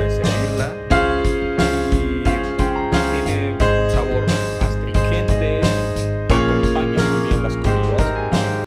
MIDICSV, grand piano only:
0, 0, Header, 1, 2, 480
1, 0, Start_track
1, 0, Key_signature, -4, "major"
1, 0, Tempo, 674157
1, 647, Time_signature, 4, 2, 24, 8
1, 6155, End_track
2, 0, Start_track
2, 0, Title_t, "Grand piano"
2, 0, Program_c, 0, 0
2, 0, Control_c, 0, 64, 127
2, 0, Note_on_c, 0, 44, 69
2, 0, Note_on_c, 0, 68, 81
2, 0, Note_on_c, 0, 72, 73
2, 0, Note_on_c, 0, 75, 92
2, 133, Note_off_c, 0, 68, 0
2, 135, Note_off_c, 0, 72, 0
2, 139, Note_off_c, 0, 75, 0
2, 157, Note_on_c, 0, 68, 80
2, 168, Note_on_c, 0, 72, 74
2, 171, Note_on_c, 0, 74, 69
2, 216, Note_off_c, 0, 74, 0
2, 218, Note_on_c, 0, 75, 87
2, 576, Note_off_c, 0, 68, 0
2, 582, Note_off_c, 0, 72, 0
2, 606, Note_off_c, 0, 75, 0
2, 641, Note_on_c, 0, 61, 111
2, 647, Note_on_c, 0, 65, 102
2, 648, Note_on_c, 0, 68, 103
2, 650, Note_on_c, 0, 49, 72
2, 651, Note_on_c, 0, 72, 97
2, 653, Note_on_c, 0, 77, 125
2, 658, Control_c, 0, 64, 0
2, 660, Note_off_c, 0, 44, 0
2, 773, Control_c, 0, 64, 127
2, 1058, Note_off_c, 0, 61, 0
2, 1061, Note_off_c, 0, 65, 0
2, 1061, Note_off_c, 0, 68, 0
2, 1063, Note_off_c, 0, 72, 0
2, 1064, Note_off_c, 0, 77, 0
2, 1119, Note_on_c, 0, 61, 83
2, 1123, Note_on_c, 0, 65, 78
2, 1123, Note_on_c, 0, 68, 76
2, 1128, Note_on_c, 0, 72, 72
2, 1130, Note_on_c, 0, 77, 95
2, 1339, Note_off_c, 0, 49, 0
2, 1537, Note_off_c, 0, 61, 0
2, 1538, Note_off_c, 0, 65, 0
2, 1539, Note_off_c, 0, 68, 0
2, 1541, Note_off_c, 0, 72, 0
2, 1542, Note_off_c, 0, 77, 0
2, 1601, Note_on_c, 0, 61, 86
2, 1605, Note_on_c, 0, 65, 81
2, 1607, Note_on_c, 0, 68, 79
2, 1612, Note_on_c, 0, 77, 96
2, 1613, Note_on_c, 0, 72, 75
2, 1810, Note_off_c, 0, 61, 0
2, 1813, Note_off_c, 0, 65, 0
2, 1813, Note_off_c, 0, 68, 0
2, 1816, Note_off_c, 0, 72, 0
2, 1816, Note_off_c, 0, 77, 0
2, 1838, Note_on_c, 0, 61, 77
2, 1845, Note_on_c, 0, 68, 74
2, 1846, Note_on_c, 0, 65, 68
2, 1847, Note_on_c, 0, 84, 70
2, 1848, Note_on_c, 0, 72, 73
2, 1853, Note_on_c, 0, 79, 93
2, 1958, Note_off_c, 0, 84, 0
2, 1963, Note_on_c, 0, 82, 73
2, 2049, Note_off_c, 0, 61, 0
2, 2052, Note_off_c, 0, 68, 0
2, 2053, Note_off_c, 0, 65, 0
2, 2054, Note_off_c, 0, 72, 0
2, 2056, Note_off_c, 0, 79, 0
2, 2076, Note_off_c, 0, 82, 0
2, 2080, Note_on_c, 0, 61, 88
2, 2080, Note_on_c, 0, 65, 81
2, 2082, Note_on_c, 0, 68, 81
2, 2083, Note_on_c, 0, 80, 68
2, 2088, Note_on_c, 0, 72, 79
2, 2091, Note_on_c, 0, 77, 91
2, 2306, Note_off_c, 0, 77, 0
2, 2307, Note_off_c, 0, 80, 0
2, 2316, Note_on_c, 0, 77, 73
2, 2497, Note_off_c, 0, 61, 0
2, 2497, Note_off_c, 0, 65, 0
2, 2498, Note_off_c, 0, 68, 0
2, 2500, Note_off_c, 0, 72, 0
2, 2544, Note_off_c, 0, 77, 0
2, 2562, Note_on_c, 0, 63, 112
2, 2566, Note_on_c, 0, 44, 80
2, 2567, Note_on_c, 0, 68, 108
2, 2572, Note_on_c, 0, 72, 127
2, 2575, Control_c, 0, 64, 0
2, 2679, Control_c, 0, 64, 127
2, 2978, Note_off_c, 0, 63, 0
2, 2980, Note_off_c, 0, 68, 0
2, 2982, Note_off_c, 0, 72, 0
2, 3042, Note_on_c, 0, 63, 81
2, 3047, Note_on_c, 0, 68, 81
2, 3054, Note_on_c, 0, 72, 94
2, 3257, Note_off_c, 0, 44, 0
2, 3458, Note_off_c, 0, 63, 0
2, 3460, Note_off_c, 0, 68, 0
2, 3464, Note_off_c, 0, 72, 0
2, 3518, Note_on_c, 0, 63, 91
2, 3526, Note_on_c, 0, 68, 76
2, 3531, Note_on_c, 0, 72, 96
2, 3728, Note_off_c, 0, 63, 0
2, 3732, Note_off_c, 0, 68, 0
2, 3735, Note_off_c, 0, 72, 0
2, 3766, Note_on_c, 0, 63, 77
2, 3770, Note_on_c, 0, 68, 74
2, 3778, Note_on_c, 0, 75, 86
2, 3972, Note_off_c, 0, 63, 0
2, 3974, Note_off_c, 0, 68, 0
2, 3978, Note_off_c, 0, 75, 0
2, 3996, Note_on_c, 0, 63, 83
2, 4000, Note_on_c, 0, 68, 80
2, 4008, Note_on_c, 0, 72, 89
2, 4415, Note_off_c, 0, 63, 0
2, 4417, Note_off_c, 0, 68, 0
2, 4421, Note_off_c, 0, 72, 0
2, 4482, Note_on_c, 0, 58, 106
2, 4485, Note_on_c, 0, 61, 101
2, 4486, Note_on_c, 0, 46, 77
2, 4487, Note_on_c, 0, 65, 100
2, 4488, Note_on_c, 0, 68, 106
2, 4493, Control_c, 0, 64, 0
2, 4494, Note_on_c, 0, 73, 127
2, 4605, Control_c, 0, 64, 127
2, 4898, Note_off_c, 0, 58, 0
2, 4899, Note_off_c, 0, 61, 0
2, 4900, Note_off_c, 0, 65, 0
2, 4900, Note_off_c, 0, 68, 0
2, 4904, Note_off_c, 0, 73, 0
2, 4958, Note_on_c, 0, 58, 87
2, 4961, Note_on_c, 0, 61, 70
2, 4966, Note_on_c, 0, 65, 80
2, 4967, Note_on_c, 0, 68, 76
2, 4971, Note_on_c, 0, 70, 93
2, 5177, Note_off_c, 0, 46, 0
2, 5376, Note_off_c, 0, 58, 0
2, 5377, Note_off_c, 0, 61, 0
2, 5380, Note_off_c, 0, 65, 0
2, 5380, Note_off_c, 0, 68, 0
2, 5383, Note_off_c, 0, 70, 0
2, 5444, Note_on_c, 0, 56, 91
2, 5451, Note_on_c, 0, 60, 79
2, 5453, Note_on_c, 0, 44, 72
2, 5454, Note_on_c, 0, 63, 76
2, 5454, Note_on_c, 0, 67, 81
2, 5456, Control_c, 0, 64, 0
2, 5457, Note_on_c, 0, 72, 90
2, 5591, Control_c, 0, 64, 127
2, 5652, Note_off_c, 0, 56, 0
2, 5655, Note_off_c, 0, 60, 0
2, 5657, Note_off_c, 0, 63, 0
2, 5657, Note_off_c, 0, 67, 0
2, 5659, Note_off_c, 0, 72, 0
2, 5681, Note_on_c, 0, 56, 74
2, 5686, Note_on_c, 0, 60, 75
2, 5687, Note_on_c, 0, 82, 72
2, 5688, Note_on_c, 0, 63, 71
2, 5691, Note_on_c, 0, 67, 77
2, 5697, Note_on_c, 0, 70, 88
2, 5798, Note_off_c, 0, 82, 0
2, 5806, Note_on_c, 0, 80, 69
2, 5891, Note_off_c, 0, 56, 0
2, 5893, Note_off_c, 0, 60, 0
2, 5894, Note_off_c, 0, 63, 0
2, 5896, Note_off_c, 0, 67, 0
2, 5898, Note_off_c, 0, 70, 0
2, 5918, Note_off_c, 0, 80, 0
2, 5919, Note_on_c, 0, 56, 79
2, 5923, Note_on_c, 0, 60, 69
2, 5923, Note_on_c, 0, 77, 66
2, 5926, Note_on_c, 0, 63, 71
2, 5927, Note_on_c, 0, 67, 79
2, 5928, Note_on_c, 0, 72, 90
2, 6142, Note_off_c, 0, 44, 0
2, 6148, Note_off_c, 0, 77, 0
2, 6155, Note_off_c, 0, 56, 0
2, 6155, Note_off_c, 0, 60, 0
2, 6155, Note_off_c, 0, 63, 0
2, 6155, Note_off_c, 0, 67, 0
2, 6155, Note_off_c, 0, 72, 0
2, 6155, End_track
0, 0, End_of_file